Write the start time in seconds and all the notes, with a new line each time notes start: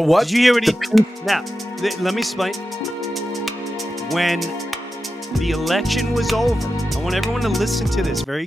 0.35 G#3 B3 F#4 A#4, shaker
0.54 shaker
0.67 shaker
0.85 shaker
0.98 finger snap, shaker
1.16 shaker
1.28 shaker
1.47 shaker
1.60 shaker
1.78 shaker
1.91 shaker
2.09 shaker
2.22 finger snap, shaker
2.41 shaker
2.54 shaker
2.72 shaker
2.80 C#4 F4
2.85 C#4 F4 G#4 A#4, shaker
3.03 shaker
3.16 shaker
3.35 shaker
3.48 finger snap, shaker
3.66 shaker
3.79 shaker
3.98 shaker
4.11 shaker
4.29 shaker
4.42 shaker
4.60 shaker
4.73 finger snap, shaker
4.92 shaker
5.04 shaker
5.22 shaker
5.31 B3 D#4
5.35 G#1 G#3 B3 F#4 A#4, kick, shaker
5.54 shaker
5.67 shaker
5.84 G#1, shaker
5.98 shaker
6.16 shaker
6.29 G#1, finger snap, shaker
6.47 kick, shaker
6.61 shaker
6.79 shaker
6.92 kick, shaker
7.10 shaker
7.23 finger snap, shaker
7.42 shaker
7.52 A#1 B3 D#4 F#4 A#4, shaker
7.73 shaker
7.81 C#4 F4
7.85 C#3 F4 G#4 A#4, kick, shaker
7.89 A#4
8.03 A#1, shaker
8.17 shaker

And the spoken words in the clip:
what? Did you hear what he The peace- Now, th- let me explain. When the election was over, I want everyone to listen to this very